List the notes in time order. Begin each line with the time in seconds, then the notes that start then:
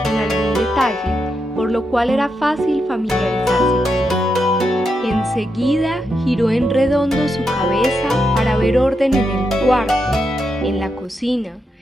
0.03 D2 D3 A3 C#5
0.30 A3 C#5
0.54 G3 G4 A4 B4
0.81 F#3 A4
1.06 D2 D3
1.55 D4 F#4 A4
2.07 A1 A3
2.58 D4 F#4 A4
3.09 B1 B2 F#3 A4
3.47 G3 B4
3.59 B3 D4 F#4
3.85 A3 C#5
4.10 F#2 F#3 B4
4.35 G3 B4
4.60 F#3 B3 D4 F#4 A4
4.86 E3 G4
5.10 A1 A3
5.61 E4 A4 C#5
6.10 E2 E3
6.37 A2
6.61 G2 E4 A4 C#5
6.87 F#2
7.11 F1 F3 A4
7.47 G3 B4
7.62 F4 A4 C5
7.84 A3 C#5
8.10 C2 C3 F3 B4
8.36 G3 B4
8.61 F4 A4 C5
9.11 G1 G3 B3 D5
9.51 C#4 E5
9.60 D4 G4 B4
9.89 D4 F#5
10.11 D2 D3 B3 E5
10.38 C#4 E5
10.61 D4 G4 B4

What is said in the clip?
en algún detalle, por lo cual era fácil familiarizarse con él. Enseguida giró en redondo su cabeza para ver orden en el cuarto, en la cocina